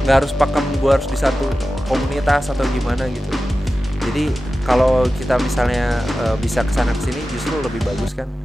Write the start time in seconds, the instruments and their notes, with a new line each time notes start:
Already playing: detuned saw bass G1, ambient pad G3 D4 D5
0.05 closed hi-hat
0.14 kick, cross-stick
0.22 closed hi-hat
0.40 closed hi-hat
0.48 closed hi-hat
0.57 snare, closed hi-hat
0.65 snare
0.74 kick, closed hi-hat
0.91 wobble bass G1, kick, closed hi-hat
1.08 closed hi-hat
1.17 closed hi-hat
1.25 snare, closed hi-hat
1.35 cross-stick, snare
1.43 closed hi-hat
1.52 kick, cross-stick
1.60 snare, closed hi-hat
1.77 kick, closed hi-hat
1.86 snare, closed hi-hat
1.95 snare, closed hi-hat
2.03 kick, closed hi-hat
2.12 closed hi-hat, open hi-hat
2.29 detuned saw bass G1, ambient pad F4, kick, closed hi-hat
2.46 closed hi-hat
2.55 closed hi-hat
2.63 snare, closed hi-hat
2.72 cross-stick
2.80 closed hi-hat
2.90 kick, cross-stick
2.98 closed hi-hat
3.15 closed hi-hat
3.24 closed hi-hat
3.32 snare, closed hi-hat
3.41 snare
3.49 kick, closed hi-hat
3.67 detuned saw bass G1, kick, closed hi-hat
3.84 closed hi-hat
3.93 closed hi-hat
4.02 snare, closed hi-hat
4.10 cross-stick, snare
4.19 closed hi-hat
4.27 kick, cross-stick, snare
4.36 closed hi-hat
4.45 closed hi-hat
4.53 kick, closed hi-hat
4.62 snare, closed hi-hat
4.70 snare, closed hi-hat
4.79 kick, snare
4.88 closed hi-hat
5.05 detuned saw bass G1, kick, closed hi-hat
5.22 closed hi-hat
5.31 closed hi-hat
5.39 snare, closed hi-hat
5.48 cross-stick
5.57 closed hi-hat
5.65 kick, cross-stick
5.74 closed hi-hat
5.90 snare, closed hi-hat
5.95 snare, closed hi-hat
5.99 snare, closed hi-hat
6.04 snare, closed hi-hat
6.08 snare, closed hi-hat
6.17 snare, closed hi-hat
6.26 kick, snare, closed hi-hat
6.43 detuned saw bass G#1, kick, closed hi-hat, noise sweep
6.51 snare, closed hi-hat
6.60 closed hi-hat
6.69 closed hi-hat
6.77 snare, closed hi-hat
6.85 cross-stick, snare, closed hi-hat
6.95 closed hi-hat
7.03 kick, cross-stick
7.11 snare, closed hi-hat
7.20 snare, closed hi-hat
7.29 snare, closed hi-hat
7.38 snare, closed hi-hat
7.46 snare, closed hi-hat
7.64 closed hi-hat, open hi-hat
7.81 detuned saw bass G1, synth arpeggio sound G3, ambient pad C5, kick, closed hi-hat, crash
7.98 synth arpeggio sound G3, closed hi-hat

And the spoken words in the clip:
nggak harus pakem gua harus di satu komunitas atau gimana gitu. Jadi kalau kita misalnya eh, bisa ke sana ke sini justru lebih bagus kan.